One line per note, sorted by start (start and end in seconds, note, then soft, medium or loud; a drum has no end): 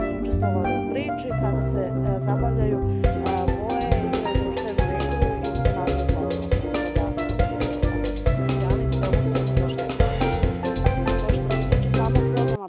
0.00 0.12 A#3 medium
0.00 0.13 D4 medium
0.00 0.13 F4 medium
0.00 0.45 E5 medium
0.11 0.33 G1 medium
0.20 0.41 A#3 medium
0.20 0.41 D4 medium
0.20 0.41 G4 medium
0.32 0.58 G2 medium
0.42 0.65 F5 medium
0.54 0.60 A#3 medium
0.54 0.61 D4 medium
0.54 0.61 G4 medium
0.64 0.97 G1 medium
0.64 0.78 A#3 medium
0.64 0.78 D4 medium
0.64 0.79 G4 medium
0.64 1.10 G5 medium
0.86 0.93 A#3 medium
0.86 0.93 D4 medium
0.86 0.94 E4 medium
0.97 1.23 E1 medium
0.97 1.23 A#3 medium
0.97 1.24 D4 medium
0.97 1.24 E4 medium
1.08 1.31 F5 medium
1.29 1.73 C2 medium
1.29 1.37 E5 medium
1.38 1.47 C4 medium
1.38 1.48 E4 medium
1.38 1.43 E5 medium
1.43 1.48 G4 medium
1.43 1.52 E5 medium
1.52 1.65 C4 medium
1.52 1.66 E4 medium
1.52 1.66 A#4 medium
1.52 1.60 E5 medium
1.61 1.67 E5 medium
1.68 1.74 E5 soft
1.73 1.87 C4 medium
1.73 1.87 E4 medium
1.73 1.88 A4 medium
1.73 1.82 E5 soft
1.83 2.08 C2 medium
1.83 1.89 E5 soft
1.90 1.97 E5 soft
1.95 2.15 C4 medium
1.95 2.15 E4 medium
1.95 2.16 G4 medium
1.95 2.05 E5 soft
2.06 2.32 C3 medium
2.06 2.11 E5 medium
2.13 2.20 E5 soft
2.21 2.27 E5 soft
2.28 2.35 C4 medium
2.28 2.35 E4 medium
2.28 2.35 A#4 medium
2.28 2.34 E5 soft
2.35 2.60 C2 medium
2.35 2.52 C4 medium
2.35 2.52 E4 medium
2.35 2.41 E5 medium
2.40 2.53 G4 medium
2.40 2.50 E5 soft
2.60 2.80 A2 medium
2.60 2.67 C4 medium
2.60 2.67 E4 medium
2.60 2.68 G4 medium
2.71 2.98 C4 medium
2.71 2.98 E4 medium
2.71 2.98 G4 medium
2.82 3.02 G2 medium
3.04 3.48 F2 medium
3.04 3.15 F5 medium
3.04 kick medium
3.04 closed hi-hat medium
3.04 cowbell medium
3.15 3.21 C4 medium
3.15 3.22 F4 medium
3.15 3.22 G4 medium
3.26 3.39 C4 medium
3.26 3.40 F4 medium
3.26 3.40 G4 medium
3.26 3.49 G5 medium
3.26 cross-stick medium
3.26 closed hi-hat medium
3.37 closed hi-hat soft
3.47 3.60 C4 medium
3.47 3.61 F4 medium
3.47 3.62 G4 medium
3.47 3.58 A5 medium
3.47 kick medium
3.47 closed hi-hat medium
3.47 cowbell medium
3.59 3.82 F2 medium
3.69 3.89 C4 medium
3.69 3.90 F4 medium
3.69 3.90 G4 medium
3.69 3.76 G5 medium
3.69 closed hi-hat medium
3.77 4.07 F3 medium
3.77 3.83 G5 medium
3.77 closed hi-hat medium
3.84 3.91 G5 medium
3.92 4.00 G5 medium
3.92 kick loud
3.92 closed hi-hat medium
3.92 cowbell medium
4.01 4.09 C4 medium
4.01 4.09 F4 medium
4.01 4.09 A4 medium
4.01 4.07 G5 medium
4.08 4.15 G5 medium
4.12 4.39 F2 medium
4.12 4.26 C4 medium
4.12 4.26 F4 medium
4.12 4.27 G4 medium
4.12 cross-stick medium
4.12 closed hi-hat medium
4.12 cowbell medium
4.24 4.58 A#5 medium
4.24 closed hi-hat medium
4.34 4.41 C4 medium
4.34 4.42 F4 medium
4.34 4.42 A#4 medium
4.34 kick medium
4.34 closed hi-hat medium
4.34 cowbell medium
4.45 4.72 F2 medium
4.45 4.71 C4 medium
4.45 4.72 F4 medium
4.45 4.72 G4 medium
4.57 4.79 A5 medium
4.57 closed hi-hat medium
4.57 cowbell medium
4.68 closed hi-hat medium
4.78 5.22 C#2 medium
4.78 4.87 G#5 medium
4.78 kick medium
4.78 closed hi-hat medium
4.78 cowbell medium
4.88 4.95 C#4 medium
4.88 4.96 F4 medium
4.88 4.96 G#4 medium
4.88 4.94 G#5 medium
4.95 5.01 G#5 medium
4.99 5.13 C#4 medium
4.99 5.13 F4 medium
4.99 5.14 G#4 medium
4.99 5.08 G#5 medium
4.99 cross-stick medium
4.99 closed hi-hat medium
5.09 5.16 G#5 medium
5.09 closed hi-hat medium
5.17 5.21 G#5 medium
5.21 5.35 C#4 medium
5.21 5.35 F4 medium
5.21 5.36 G4 medium
5.21 5.29 G#5 medium
5.21 kick medium
5.21 closed hi-hat medium
5.21 cowbell medium
5.31 5.56 C#2 medium
5.31 5.39 G#5 medium
5.43 5.63 C#4 medium
5.43 5.64 F4 medium
5.43 5.64 A#4 medium
5.43 5.50 F5 medium
5.43 closed hi-hat medium
5.51 5.80 C#3 medium
5.51 5.58 F5 soft
5.55 5.65 F5 medium
5.55 closed hi-hat medium
5.65 kick medium
5.65 closed hi-hat medium
5.65 cowbell medium
5.73 5.83 C#4 medium
5.73 5.83 F4 medium
5.73 5.80 F5 medium
5.78 5.84 G#4 medium
5.78 5.88 F5 soft
5.87 6.19 C#2 medium
5.87 6.00 C#4 medium
5.87 6.01 F4 medium
5.87 6.01 G#4 medium
5.87 5.96 F5 medium
5.87 cross-stick medium
5.87 closed hi-hat medium
5.87 cowbell medium
5.97 6.04 F5 soft
5.97 closed hi-hat medium
6.09 6.16 C#4 medium
6.09 6.16 F4 medium
6.09 6.17 A#4 medium
6.09 kick medium
6.09 closed hi-hat medium
6.09 cowbell medium
6.19 6.45 F2 medium
6.19 6.46 C#4 medium
6.19 6.46 F4 medium
6.19 6.47 G#4 medium
6.30 closed hi-hat medium
6.30 cowbell medium
6.42 closed hi-hat soft
6.52 6.96 A#1 medium
6.52 kick loud
6.52 closed hi-hat medium
6.52 cowbell medium
6.63 6.70 D4 medium
6.63 6.70 F4 medium
6.63 6.70 A#4 medium
6.73 6.87 D4 medium
6.73 6.87 F4 medium
6.73 6.88 A#4 medium
6.73 7.14 D5 medium
6.73 cross-stick medium
6.73 closed hi-hat medium
6.86 closed hi-hat medium
6.95 7.09 D4 medium
6.95 7.09 F4 medium
6.95 7.10 A#4 medium
6.95 kick medium
6.95 closed hi-hat medium
6.95 cowbell medium
7.07 7.30 A#1 medium
7.17 7.37 D4 medium
7.17 7.38 F4 medium
7.17 7.38 A#4 medium
7.17 7.40 E5 medium
7.17 closed hi-hat medium
7.29 7.54 A#2 medium
7.29 closed hi-hat medium
7.39 7.84 F5 medium
7.39 kick medium
7.39 closed hi-hat medium
7.39 cowbell medium
7.50 7.56 D4 medium
7.50 7.57 F4 medium
7.50 7.58 A#4 medium
7.60 7.94 A#1 medium
7.60 7.74 D4 medium
7.60 7.75 F4 medium
7.60 7.75 A#4 medium
7.60 cross-stick medium
7.60 closed hi-hat medium
7.60 cowbell medium
7.73 closed hi-hat medium
7.82 7.89 D4 medium
7.82 7.90 F4 medium
7.82 7.90 A#4 medium
7.82 8.28 D5 medium
7.82 kick medium
7.82 closed hi-hat medium
7.82 cowbell medium
7.94 8.20 G1 medium
7.94 8.20 D4 medium
7.94 8.20 F4 medium
7.94 8.21 A#4 medium
8.04 closed hi-hat medium
8.04 cowbell medium
8.16 closed hi-hat medium
8.26 8.70 C2 medium
8.26 8.33 E5 medium
8.26 kick medium
8.26 closed hi-hat medium
8.26 cowbell medium
8.34 8.44 C4 medium
8.34 8.44 E4 medium
8.34 8.40 E5 medium
8.39 8.45 G4 medium
8.39 8.47 E5 medium
8.48 8.61 C4 medium
8.48 8.62 E4 medium
8.48 8.62 G4 medium
8.48 cross-stick medium
8.48 closed hi-hat medium
8.57 8.63 E5 medium
8.57 closed hi-hat medium
8.64 8.70 E5 medium
8.70 8.83 C4 medium
8.70 8.84 E4 medium
8.70 8.84 G4 medium
8.70 8.78 E5 medium
8.70 kick medium
8.70 closed hi-hat medium
8.70 cowbell medium
8.79 9.04 C2 medium
8.79 8.83 E5 soft
8.85 8.92 E5 medium
8.91 9.11 C4 medium
8.91 9.11 E4 medium
8.91 9.12 A#4 medium
8.91 9.00 E5 soft
8.91 closed hi-hat medium
9.01 9.28 C3 medium
9.01 9.08 E5 medium
9.01 cross-stick medium
9.01 closed hi-hat medium
9.09 9.16 E5 soft
9.09 cowbell medium
9.13 9.22 E5 medium
9.13 kick loud
9.13 closed hi-hat medium
9.23 9.31 C4 medium
9.23 9.31 E4 medium
9.23 9.31 A4 medium
9.23 9.30 E5 soft
9.32 9.68 C2 medium
9.32 9.48 C4 medium
9.32 9.48 E4 medium
9.32 9.37 E5 medium
9.32 cross-stick medium
9.32 closed hi-hat medium
9.32 cowbell medium
9.36 9.49 G4 medium
9.36 9.46 E5 soft
9.46 9.54 E5 medium
9.46 closed hi-hat medium
9.55 9.63 C4 medium
9.55 9.63 E4 medium
9.55 9.64 G4 medium
9.55 9.61 E5 soft
9.55 kick medium
9.55 closed hi-hat medium
9.55 cowbell medium
9.63 9.69 E5 medium
9.67 9.94 A#1 medium
9.67 9.93 C4 medium
9.67 9.93 E4 medium
9.67 9.94 A#4 medium
9.78 9.98 A4 soft
9.78 9.99 F5 medium
9.78 closed hi-hat medium
9.78 cowbell medium
9.90 cross-stick medium
9.90 closed hi-hat soft
10.00 10.26 F1 medium
10.00 10.20 A4 medium
10.00 10.22 F5 medium
10.00 kick loud
10.00 crash loud
10.00 cowbell loud
10.21 10.34 C4 medium
10.21 10.35 F4 medium
10.21 10.35 A4 medium
10.21 10.62 A#4 medium
10.21 10.61 G5 medium
10.21 cross-stick medium
10.21 closed hi-hat medium
10.32 10.67 F2 medium
10.32 closed hi-hat medium
10.42 10.56 C4 medium
10.42 10.56 F4 medium
10.42 10.57 A4 medium
10.42 kick medium
10.42 closed hi-hat medium
10.42 cowbell medium
10.63 10.84 C4 medium
10.63 10.84 F4 medium
10.63 10.85 A4 medium
10.63 10.84 C5 medium
10.63 10.86 A5 medium
10.63 closed hi-hat medium
10.76 11.01 F1 medium
10.76 closed hi-hat medium
10.84 11.06 C5 medium
10.84 11.08 G5 medium
10.84 kick loud
10.84 closed hi-hat medium
10.84 cowbell loud
10.97 11.04 C4 medium
10.97 11.04 F4 medium
10.97 11.05 C5 medium
11.06 11.17 F1 medium
11.06 11.21 C4 medium
11.06 11.21 F4 medium
11.06 11.47 C5 medium
11.06 11.51 A5 medium
11.06 cross-stick medium
11.06 closed hi-hat medium
11.10 11.22 A4 medium
11.18 closed hi-hat medium
11.29 11.73 F1 medium
11.29 11.43 C4 medium
11.29 11.44 F4 medium
11.29 11.44 G4 medium
11.29 kick medium
11.29 closed hi-hat medium
11.29 cowbell medium
11.50 11.73 C4 medium
11.50 11.73 F4 medium
11.50 12.55 G4 medium
11.50 11.74 A4 medium
11.50 12.55 E5 medium
11.50 cross-stick medium
11.50 closed hi-hat medium
11.62 closed hi-hat medium
11.72 11.98 C2 medium
11.72 kick loud
11.72 closed hi-hat medium
11.72 cowbell loud
11.94 12.07 C4 medium
11.94 12.08 E4 medium
11.94 12.08 G4 medium
11.94 12.00 C5 loud
11.94 cross-stick medium
11.94 closed hi-hat medium
12.05 12.39 C3 medium
12.05 closed hi-hat medium
12.15 12.29 C4 medium
12.15 12.29 E4 medium
12.15 12.30 G4 medium
12.15 12.30 A#4 loud
12.15 kick medium
12.15 closed hi-hat medium
12.15 cowbell medium
12.31 12.39 B4 medium
12.37 12.55 C4 medium
12.37 12.55 E4 medium
12.37 12.55 G4 medium
12.37 12.55 C5 loud
12.37 closed hi-hat medium
12.48 12.55 C2 medium
12.48 closed hi-hat medium